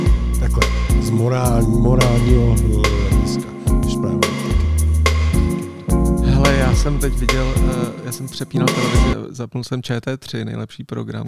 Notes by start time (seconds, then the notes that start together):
0.06 A#1, kick, shaker
0.34 shaker
0.50 shaker
0.62 snare, shaker
0.89 A#1 C#3 G#3 A#3 C4 F4, kick, shaker
1.06 shaker
1.18 shaker
1.43 F1 C#3 G#3 A#3 C4, kick, shaker
1.47 F4
1.61 shaker
1.73 F1, shaker
2.01 snare, shaker
2.17 shaker
2.28 A#1, kick, shaker
2.57 shaker
2.73 shaker
2.84 snare, shaker
3.11 A#1 C#3 G#3 A#3 C4 F4, kick, shaker
3.28 shaker
3.39 shaker
3.66 F1 C#3 G#3 A#3 C4, kick, shaker
3.70 F4
3.83 kick, shaker
3.95 shaker
4.23 snare, shaker
4.39 shaker
4.51 D#2, kick, shaker
4.78 shaker
4.94 shaker
5.06 snare, shaker
5.33 D#2 D#3 F#3 A#3 C#4 F4, kick, shaker
5.50 shaker
5.62 shaker
5.88 A#1 D#3 F#3 A#3 C#4, kick, shaker
5.92 F4
6.05 shaker
6.17 A#1, shaker
6.45 snare, shaker
6.61 shaker
6.73 F1, kick, shaker
7.01 shaker
7.17 shaker
7.29 snare, shaker
7.55 F1 D#3 F3 A3 C4 F4, kick, shaker
7.72 shaker
7.84 shaker
8.12 shaker
8.28 shaker
8.40 shaker
8.55 D#3 F3 A3 C4 F4
8.68 snare, shaker
8.83 shaker
8.93 A#1 C#3 G#3 A#3 C4, kick, open hi-hat, shaker
8.97 F4